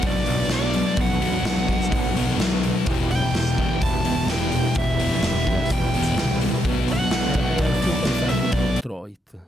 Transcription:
0.02 B1 B2 F#3 B3 D4 F#4, kick, open hi-hat
0.07 D5
0.25 B1 B2 F#3 B3 D4 F#4, open hi-hat
0.49 B1 B2 F#3 B3 D4 F#4, snare, open hi-hat
0.54 D5
0.74 B2 F#3, open hi-hat
0.96 B1 B2 F#3 B3 D4 F#4, kick, open hi-hat
1.01 F#5
1.20 B2 F#3 B3 D4 F#4, open hi-hat
1.43 B1 B2 F#3 B3 D4 F#4, snare, open hi-hat
1.67 B2 F#3 B3 D4 F#4, kick, open hi-hat
1.91 B1 B2 F#3 B3 D4 F#4, kick, open hi-hat
2.14 B1 B2 F#3 B3 D4 F#4, open hi-hat
2.19 B3
2.38 B1 B2 F#3 B3 D4 F#4, snare, open hi-hat
2.63 B2 F#3, open hi-hat
2.85 E1 E2 B2 E3 G3 E4 G4, kick, open hi-hat
3.10 E2 B2 E3 G3 E4 G4 G5, open hi-hat
3.33 E1 E2 B2 E3 G3 E4 G4, snare, open hi-hat
3.57 E2 B2 E3 G3 E4 G4, kick, open hi-hat
3.80 E1 E2 B2 E3 G3 E4 G4 A5, kick, open hi-hat
4.04 E1 E2 B2 E3 G3 E4 G4, open hi-hat
4.28 E1 E2 B2 E3 G3 E4 G4 G5, snare, open hi-hat
4.52 E2 B2, open hi-hat
4.75 E1 E2 B2 E3 G3 E4 E5, kick, open hi-hat
4.79 G4
4.99 E2 B2 E3 G3 E4 G4, open hi-hat
5.03 E3
5.22 E1 E2 B2 E3 G3 E4, snare, open hi-hat
5.26 G4 E5
5.46 E2 B2 E3 G3 E4 G4, kick, open hi-hat
5.69 E1 E2 B2 E3 G3 E4 G4 G5, kick, open hi-hat
5.93 E1 E2 B2 E3 G3 E4 G4, open hi-hat
5.97 E3
6.16 C2 E2 B2 E3 G3 E4 G4, snare, open hi-hat
6.41 E2 B2, open hi-hat
6.64 B1 B2 F#3 B3 D4 F#4, kick, open hi-hat
6.88 B2 F#3 B3 D4 F#4, open hi-hat
6.93 F#5
7.11 B1 B2 F#3 B3 D4 F#4, snare, open hi-hat
7.34 B2 F#3 B3 D4 F#4, kick, open hi-hat
7.39 B3
7.58 B1 B2 F#3 B3 D4 F#4 D5, kick, open hi-hat
7.81 B1 B2 F#3 B3 D4 F#4 D5, open hi-hat
8.05 B1 B2 F#3 B3 D4 F#4, snare, open hi-hat
8.28 B2 F#3 E5, open hi-hat
8.51 B1 B2 F#3 B3 D4 F#4 D5, kick, open hi-hat
8.75 B2 F#3 B3 D4 F#4, open hi-hat

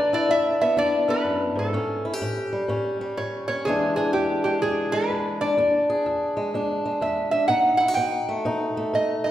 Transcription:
Already playing: E2 D4 D5
0.13 E4 D5
0.29 E2 E5
0.61 B3 E5
0.77 E2 D4 D5
1.08 B3 B4
1.25 F#2
1.56 G#2 A4
1.73 A2 C#4
2.05 E4
2.13 G4
2.22 A2
2.53 G3
2.68 A2 C#4
3.01 G3
3.17 A2 C#5
3.48 C#4 C#5
3.65 E2 E3 G#3 D4 G#4
3.96 D4 G#4
4.13 E2 G4
4.44 G#3 G4
4.62 E2 D4 G#4
4.92 G#3 B4
5.10 E2
5.41 D4 D5
5.57 E2 D4
5.90 G#4
6.06 E2
6.37 G#3
6.54 E2 D4
6.86 G#3
7.01 E2 E5
7.31 D4 E5
7.48 B2 D#4 F#5
7.77 E4 F#5
7.88 F#4
7.94 B2 G5
8.29 A3
8.45 B2 D#4
8.77 A3
8.94 B2 D#5
9.24 D#4 D#5

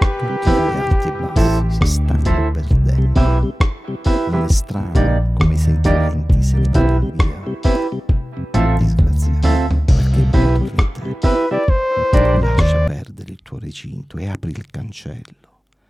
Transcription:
0.01 G4, kick, cross-stick
0.29 C3 G3
0.45 B3 C4 E4 G4 B4 E5, kick, open hi-hat
0.74 C3 G3
0.91 kick
1.19 F2 C3
1.36 A1 F3 A3 E4 A4 C5 E5, kick, closed hi-hat
1.81 D2, kick, cross-stick
2.09 F2 C3
2.25 F3 A3 E4 A4 C5 E5, kick, closed hi-hat
2.71 C2, kick
2.98 C3 G3
3.15 B1 B3 C4 E4 G4 B4 E5, kick, open hi-hat
3.43 C3 G3
3.60 kick, cross-stick
3.88 C3 G3
4.04 B3 C4 E4 G4 B4 E5, kick, open hi-hat
4.33 C3 G3 E4 G4 B4 E5
4.50 kick
4.78 D#2 A#2
4.95 A#1 G3 A#3 D4 D#4 G4 D5, kick, closed hi-hat
5.40 D#2, kick, cross-stick
5.67 D#2 A#2
5.84 G3 A#3 D4 D#4 G4 D5, kick, closed hi-hat
6.13 D#2 A#2
6.30 C2, kick
6.57 C3 G3
6.74 B1 B3 C4 E4 G4 B4 E5, kick, closed hi-hat
7.02 C3 G3
7.19 kick, cross-stick
7.47 C3 G3
7.63 B3 C4 E4 G4 B4 E5, kick, open hi-hat
7.92 C3 G3
8.09 kick, high tom
8.37 F2 C3
8.54 A1 F3 A3 C4 E4 F4 A4 E5, closed hi-hat, mid tom
8.81 mid tom
8.99 D2, kick, mid tom
9.27 F2 C3
9.43 F3 A3 C4 E4 F4 A4 E5, floor tom, open hi-hat
9.71 F2 C3, floor tom
9.88 C2, kick, crash
10.16 C3 G3
10.33 B1 B3 C4 E4 G4 B4 E5, kick, open hi-hat
10.61 C3 G3
10.78 kick, cross-stick
11.05 C3 G3
11.22 B3 C4 E4 G4 B4 E5, kick, open hi-hat
11.51 C3 G3 E4 G4 B4 D5 E5
11.68 C5, kick
11.96 D#2 A#2
12.13 A#1 G3 D4 D#4 G4 A#4 D5, kick, closed hi-hat
12.42 A#4
12.58 D#2 D5, kick, cross-stick

